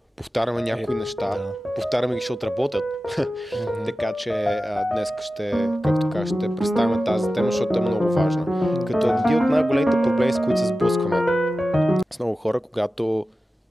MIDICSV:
0, 0, Header, 1, 2, 480
1, 0, Start_track
1, 0, Key_signature, -6, "minor"
1, 0, Tempo, 626305
1, 424, Time_signature, 4, 2, 24, 8
1, 3299, Tempo, 619195
1, 9285, End_track
2, 0, Start_track
2, 0, Title_t, "Grand piano"
2, 0, Program_c, 0, 0
2, 431, Note_on_c, 0, 75, 51
2, 579, Note_off_c, 0, 75, 0
2, 671, Note_on_c, 0, 68, 61
2, 818, Note_off_c, 0, 68, 0
2, 906, Note_on_c, 0, 70, 57
2, 1022, Note_off_c, 0, 70, 0
2, 1030, Note_on_c, 0, 71, 51
2, 1178, Note_off_c, 0, 71, 0
2, 1265, Note_on_c, 0, 73, 62
2, 1381, Note_off_c, 0, 73, 0
2, 1390, Note_on_c, 0, 75, 56
2, 1537, Note_off_c, 0, 75, 0
2, 1626, Note_on_c, 0, 71, 51
2, 1774, Note_off_c, 0, 71, 0
2, 1858, Note_on_c, 0, 73, 58
2, 2009, Note_off_c, 0, 73, 0
2, 2097, Note_on_c, 0, 71, 65
2, 2247, Note_off_c, 0, 71, 0
2, 2333, Note_on_c, 0, 70, 56
2, 2452, Note_on_c, 0, 68, 54
2, 2454, Note_off_c, 0, 70, 0
2, 2603, Note_off_c, 0, 68, 0
2, 2699, Note_on_c, 0, 71, 54
2, 2814, Note_on_c, 0, 70, 58
2, 2816, Note_off_c, 0, 71, 0
2, 2965, Note_off_c, 0, 70, 0
2, 3056, Note_on_c, 0, 74, 60
2, 3205, Note_off_c, 0, 74, 0
2, 3296, Note_on_c, 0, 75, 67
2, 3414, Note_off_c, 0, 75, 0
2, 3420, Note_on_c, 0, 77, 62
2, 3569, Note_off_c, 0, 77, 0
2, 3652, Note_on_c, 0, 78, 64
2, 3768, Note_on_c, 0, 75, 69
2, 3772, Note_off_c, 0, 78, 0
2, 4239, Note_off_c, 0, 75, 0
2, 4243, Note_on_c, 0, 73, 53
2, 4245, Note_on_c, 0, 58, 61
2, 4397, Note_off_c, 0, 73, 0
2, 4398, Note_off_c, 0, 58, 0
2, 4492, Note_on_c, 0, 72, 61
2, 4493, Note_on_c, 0, 51, 73
2, 4643, Note_off_c, 0, 51, 0
2, 4728, Note_on_c, 0, 53, 57
2, 4849, Note_on_c, 0, 54, 58
2, 4850, Note_off_c, 0, 53, 0
2, 5001, Note_off_c, 0, 54, 0
2, 5082, Note_on_c, 0, 56, 68
2, 5193, Note_off_c, 0, 72, 0
2, 5199, Note_on_c, 0, 70, 54
2, 5202, Note_on_c, 0, 58, 75
2, 5206, Note_off_c, 0, 56, 0
2, 5323, Note_on_c, 0, 73, 61
2, 5324, Note_off_c, 0, 70, 0
2, 5356, Note_off_c, 0, 58, 0
2, 5447, Note_off_c, 0, 73, 0
2, 5454, Note_on_c, 0, 54, 64
2, 5455, Note_on_c, 0, 72, 46
2, 5569, Note_on_c, 0, 70, 56
2, 5573, Note_off_c, 0, 72, 0
2, 5604, Note_off_c, 0, 54, 0
2, 5684, Note_on_c, 0, 56, 72
2, 5689, Note_off_c, 0, 70, 0
2, 5689, Note_on_c, 0, 72, 55
2, 5809, Note_off_c, 0, 72, 0
2, 5809, Note_on_c, 0, 73, 61
2, 5837, Note_off_c, 0, 56, 0
2, 5930, Note_off_c, 0, 73, 0
2, 5934, Note_on_c, 0, 54, 67
2, 5934, Note_on_c, 0, 75, 58
2, 6052, Note_off_c, 0, 75, 0
2, 6055, Note_on_c, 0, 70, 53
2, 6084, Note_off_c, 0, 54, 0
2, 6163, Note_on_c, 0, 53, 71
2, 6167, Note_on_c, 0, 72, 56
2, 6173, Note_off_c, 0, 70, 0
2, 6287, Note_off_c, 0, 53, 0
2, 6292, Note_on_c, 0, 51, 69
2, 6443, Note_off_c, 0, 51, 0
2, 6529, Note_on_c, 0, 54, 74
2, 6638, Note_off_c, 0, 72, 0
2, 6639, Note_on_c, 0, 73, 62
2, 6641, Note_on_c, 0, 53, 67
2, 6650, Note_off_c, 0, 54, 0
2, 6794, Note_off_c, 0, 73, 0
2, 6795, Note_off_c, 0, 53, 0
2, 6887, Note_on_c, 0, 75, 68
2, 6891, Note_on_c, 0, 57, 80
2, 7007, Note_on_c, 0, 78, 66
2, 7009, Note_off_c, 0, 75, 0
2, 7042, Note_off_c, 0, 57, 0
2, 7128, Note_on_c, 0, 77, 65
2, 7129, Note_off_c, 0, 78, 0
2, 7132, Note_on_c, 0, 58, 79
2, 7251, Note_off_c, 0, 58, 0
2, 7251, Note_on_c, 0, 60, 82
2, 7280, Note_off_c, 0, 77, 0
2, 7377, Note_on_c, 0, 75, 66
2, 7402, Note_off_c, 0, 60, 0
2, 7496, Note_on_c, 0, 61, 74
2, 7527, Note_off_c, 0, 75, 0
2, 7610, Note_on_c, 0, 58, 81
2, 7613, Note_on_c, 0, 73, 71
2, 7614, Note_off_c, 0, 61, 0
2, 7733, Note_off_c, 0, 73, 0
2, 7735, Note_on_c, 0, 72, 61
2, 7853, Note_on_c, 0, 73, 65
2, 7854, Note_off_c, 0, 72, 0
2, 7973, Note_off_c, 0, 73, 0
2, 7986, Note_on_c, 0, 75, 58
2, 8080, Note_off_c, 0, 58, 0
2, 8091, Note_off_c, 0, 75, 0
2, 8103, Note_on_c, 0, 54, 62
2, 8103, Note_on_c, 0, 75, 81
2, 8250, Note_off_c, 0, 54, 0
2, 8250, Note_off_c, 0, 75, 0
2, 8341, Note_on_c, 0, 53, 72
2, 8341, Note_on_c, 0, 68, 81
2, 8488, Note_off_c, 0, 68, 0
2, 8583, Note_on_c, 0, 70, 81
2, 8697, Note_off_c, 0, 70, 0
2, 8701, Note_on_c, 0, 71, 82
2, 8849, Note_off_c, 0, 71, 0
2, 8943, Note_on_c, 0, 73, 78
2, 9037, Note_off_c, 0, 53, 0
2, 9057, Note_off_c, 0, 73, 0
2, 9059, Note_on_c, 0, 51, 70
2, 9063, Note_on_c, 0, 75, 83
2, 9175, Note_off_c, 0, 51, 0
2, 9176, Note_on_c, 0, 54, 69
2, 9210, Note_off_c, 0, 75, 0
2, 9285, Note_off_c, 0, 54, 0
2, 9285, End_track
0, 0, End_of_file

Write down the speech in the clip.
повтаряме някои Е, неща. да. Повтаряме ги, защото работят. така че а, днес ще, както кажа, ще представим тази тема, защото е много важна. Като Да. един от най-големите проблеми, с които се сблъскваме с много хора, когато